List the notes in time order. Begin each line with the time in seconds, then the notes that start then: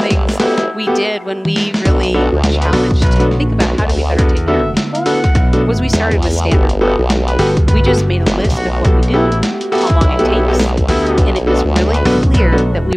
Already playing: A3 B3 F#4 G4
0.10 G1, kick, snare, closed hi-hat
0.29 snare, closed hi-hat
0.40 B3 E4 F#4 G4 A4, snare, open hi-hat
0.58 G1, snare, closed hi-hat
0.87 B3 F#4 G4 A4
1.45 high tom
1.56 snare
1.74 snare
1.85 B1 D3 A3 B3 D4 F#4 A4, kick, closed hi-hat
2.03 closed hi-hat
2.14 B3 D4 F#4 A4
2.32 D2
2.44 snare, closed hi-hat
2.62 B4, closed hi-hat
2.73 B1 B3 D4 F#4 A4, open hi-hat
2.91 kick, closed hi-hat
2.94 closed hi-hat
2.96 closed hi-hat
2.99 B1 B4, kick, closed hi-hat
3.02 closed hi-hat
3.07 closed hi-hat
3.11 closed hi-hat
3.16 B3 D4 F#4 A4, closed hi-hat
3.20 closed hi-hat
3.31 snare
3.60 B1, snare, closed hi-hat
3.78 D2, kick, closed hi-hat
3.90 open hi-hat
4.18 E2 B3 D4 E4 F#4 A4, kick, closed hi-hat
4.37 closed hi-hat
4.47 B3 D4 F#4 A4 E5
4.77 snare, closed hi-hat
4.95 F#5, closed hi-hat
5.06 B3 D4 F#4 A4, open hi-hat
5.24 kick, snare, closed hi-hat
5.35 B1, kick, closed hi-hat
5.53 B3 D4 F#4 A4, closed hi-hat
5.93 E2, snare, closed hi-hat
6.11 kick, closed hi-hat
6.22 open hi-hat
6.51 G1 B3 F#4 G4 A4, kick, closed hi-hat
6.69 closed hi-hat
6.81 B3 F#4 G4 A4
6.99 B1
7.10 snare, closed hi-hat
7.28 B4, closed hi-hat
7.39 G1 B3 F#4 G4 A4, open hi-hat
7.57 kick, closed hi-hat
7.68 G1 B4, kick, closed hi-hat
7.86 B3 F#4 G4 A4
7.97 snare
8.26 G1, snare, closed hi-hat
8.44 B1, kick, closed hi-hat
8.50 open hi-hat
8.55 F#4
8.73 F#4
8.84 B1 B3 F#4 G4 A4, kick, closed hi-hat
9.03 closed hi-hat
9.14 B3 E4 F#4 G4 A4
9.32 closed hi-hat
9.43 snare, closed hi-hat
9.61 closed hi-hat
9.72 B3 E4 F#4 G4 A4, open hi-hat
9.75 open hi-hat
9.78 open hi-hat
9.81 open hi-hat
9.87 kick, snare, closed hi-hat, open hi-hat
10.01 B1, kick, closed hi-hat
10.19 B3 F#4 G4 A4, closed hi-hat
10.30 B3 F#4 G4 A4
10.48 B3 F#4 G4 A4
10.59 snare, closed hi-hat
10.77 kick, closed hi-hat
10.88 D2 B3 E4 F#4 G4 A4, open hi-hat
11.07 closed hi-hat
11.17 B1 D3 B3 D4 F#4 A4, kick, closed hi-hat
11.36 closed hi-hat
11.47 B3 D4 F#4 A4
11.65 D2
11.76 snare, closed hi-hat
11.94 B4, closed hi-hat
12.05 B1 B3 D4 F#4 A4, open hi-hat
12.23 kick, closed hi-hat
12.34 B1 B4, kick, closed hi-hat
12.52 B3 D4 F#4 A4
12.58 closed hi-hat